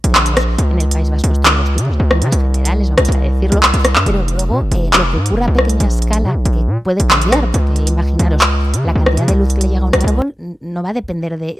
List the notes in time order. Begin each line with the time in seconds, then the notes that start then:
0.04 A#1, closed hi-hat
0.15 clap
0.26 closed hi-hat
0.37 cross-stick, closed hi-hat
0.58 C#2, closed hi-hat
0.80 closed hi-hat
0.91 closed hi-hat
1.24 C#2, closed hi-hat
1.45 clap
1.78 C#3, closed hi-hat
1.89 C#2
2.00 C#2
2.11 cross-stick
2.22 C#3, closed hi-hat
2.32 C2, closed hi-hat
2.54 closed hi-hat
2.65 closed hi-hat
2.98 C2, cross-stick, closed hi-hat
3.05 C2, closed hi-hat
3.12 closed hi-hat
3.52 C2, closed hi-hat
3.63 clap
3.74 C2, closed hi-hat
3.85 cross-stick, closed hi-hat
3.95 G2, clap
4.06 F1, closed hi-hat
4.28 closed hi-hat
4.39 closed hi-hat
4.50 C3
4.61 F1
4.71 F1, closed hi-hat
4.93 clap
5.15 G#2
5.26 closed hi-hat
5.31 F1
5.48 C2
5.58 cross-stick
5.69 closed hi-hat
5.80 A#1, closed hi-hat
6.02 closed hi-hat
6.13 closed hi-hat
6.24 C#3
6.35 A#1
6.45 A#1, closed hi-hat
6.67 A#2
7.00 A#1, closed hi-hat
7.11 clap
7.21 closed hi-hat
7.32 cross-stick, closed hi-hat
7.54 C#2, closed hi-hat
7.76 closed hi-hat
7.87 closed hi-hat
8.19 C#2, closed hi-hat
8.41 clap
8.74 C#3, closed hi-hat
8.85 C#2
8.95 C#2
9.06 cross-stick
9.17 C#3, closed hi-hat
9.28 C2, closed hi-hat
9.50 closed hi-hat
9.61 closed hi-hat
9.93 C2, cross-stick, closed hi-hat
10.01 C2, closed hi-hat
10.08 closed hi-hat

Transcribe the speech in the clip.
Tenemos en el País Vasco estos dos tipos de climas generales, vamos a decirlo, pero luego eh, lo que ocurre a pequeña escala que puede cambiar, porque imaginaros, la cantidad de luz que le llega a un árbol no va a depender de